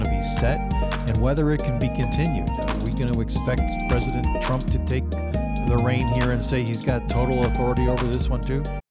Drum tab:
HH |x-----------x-----------x-----------x-----------x---x---x---x-----------x-----------x-----------|x-----------x-----------x-----------x---x---x---x--x--x--x--x--x--x--x--x-----------o-----------|x-----------x-----------x-----------x-----------x---x---x---x-----------x-----------x-----------|x-----------x-----------x-----------x---x---x---x-----------x---x---x---x---x---x---x-----------|
CP |------------------x-----------------------------x-----------------------------------------------|------------------------------------------------x-----------------------------------------------|------------------x-----------------------------x-----------------------------------------------|------------------------------------------------x-----------------------------------------------|
SD |------------------------------------------------------------------------------------------------|------------r-----------------------------------------------------------------------------------|------------------------------------------------------------------------------------------------|------------------------------------------------------------------------------------------------|
BD |o-----------------o-----------------o-----------------------o-----------------------------------|o-----------------o-----------------o-----------------------------------o-----------o-----------|o-----------------o-----------------o-----------------------o-----------------------------------|o-----------------o-----------------o-----------------------------------------------o-----------|

HH |x-----------x-----------x-----------x-----------x---x---x---x-----------x-----------x-----------|
CP |------------------x-----------------------------x-----------------------------------------------|
SD |------------------------------------------------------------------------------------------------|
BD |o-----------------o-----------------o-----------------------o-----------------------------------|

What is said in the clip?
to be set and whether it can be continued? Are we going to expect President Trump to take the reign here and say he's got total authority over this one too?